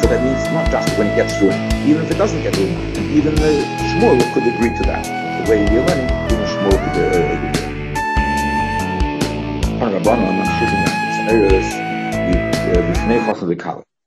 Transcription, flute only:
\new Staff \with { instrumentName = "Flute" } { \time 4/4 \key e \mixolydian \tempo 4 = 72 e''2. r4 | gis''2 fis''8 e''4 d''8 | fis''4 r8 a''2 r8 | gis''2 fis''8 e''4 gis''8 | }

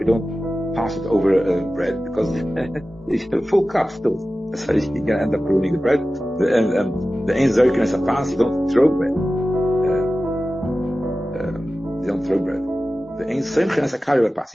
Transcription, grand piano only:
\new Staff \with { instrumentName = "Grand piano" } { \time 3/4 \key a \mixolydian \tempo 4 = 79 g,,8 <e' b' e''>8 <e' b' e''>8 <e' b' e''>8 <e' b' e''>8 <e' b' e''>8 | <a,, e' a' cis''>2. | d,8 <fis' a' d''>8 <fis' a' d''>8 <fis' a' d''>8 <fis' a' d''>8 <fis' a' d''>8 | fis,,8 <fis' a' cis''>8 <fis' a' cis''>8 <fis' a' cis''>8 <fis' a' cis''>8 <fis' a' cis''>8 |
g,,8 <e' b' e''>8 <e' b' e''>8 <e' b' e''>8 gis,,8 <e' b' d''>8 | a,,8 <e' a' e''>8 <e' a' e''>8 <e' a' e''>8 <e' a' e''>8 <e' a' e''>8 | }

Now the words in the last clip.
You don't pass it over uh, bread because a full cup still. So going to end up ruining the bread. The, and, um, the ain zerkin as a pass. You don't throw bread. Uh, um, you don't throw bread the ein simchen as a kariyah pass.